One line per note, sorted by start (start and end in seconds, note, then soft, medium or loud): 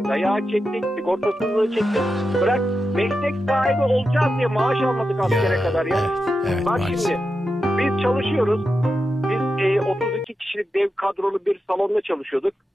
0.00 1.79 G#3 medium
0.00 0.24 C4 soft
0.00 0.64 F#4 soft
0.05 0.64 G#4 medium
0.25 1.40 C4 medium
0.65 1.95 F#4 soft
0.65 0.82 G#4 soft
0.83 1.80 C5 medium
1.23 1.41 D5 medium
1.40 1.80 A#3 medium
1.40 1.58 D#5 medium
1.80 1.98 G#3 medium
1.96 3.67 G2 medium
1.96 2.54 B3 soft
1.96 2.94 F4 medium
1.96 2.95 G4 soft
1.96 2.34 C5 loud
2.34 3.48 B4 medium
2.55 4.22 B3 medium
2.95 4.22 F4 soft
2.95 3.10 G4 soft
3.11 3.48 D5 medium
3.48 3.65 D#5 medium
3.65 4.05 G#2 medium
3.65 4.23 F5 medium
4.06 4.23 B2 medium
4.21 6.49 C3 medium
4.21 4.78 C4 soft
4.21 4.61 G#4 loud
4.59 5.90 G4 medium
4.79 6.47 C4 medium
5.32 6.47 A#4 loud
5.91 6.48 G4 medium
6.27 6.86 F4 medium
6.48 7.62 D3 medium
6.48 7.04 F3 soft
6.89 7.45 F4 soft
7.05 7.63 F3 medium
7.05 7.63 G#4 loud
7.47 7.62 F4 soft
7.63 8.23 G2 medium
7.63 8.80 B3 soft
7.63 8.05 F4 soft
7.63 8.82 G4 medium
8.06 8.81 F4 soft
8.25 8.65 G#2 medium
8.66 8.83 B2 medium
8.83 10.24 C3 medium
8.83 9.39 C4 soft
8.83 10.24 D#4 soft
8.83 9.23 C5 soft
9.24 9.81 G4 medium
9.40 10.24 C4 medium
9.81 9.99 G#4 medium
10.01 10.24 A#4 medium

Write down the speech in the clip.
Dayağı çektik, sigortasızlığı çektik. Bırak meslek sahibi olacağız diye maaş almadık askere Ya, kadar ya. evet, evet, Bak maalesef. şimdi biz çalışıyoruz. Biz e, 32 kişilik dev kadrolu bir salonda çalışıyorduk.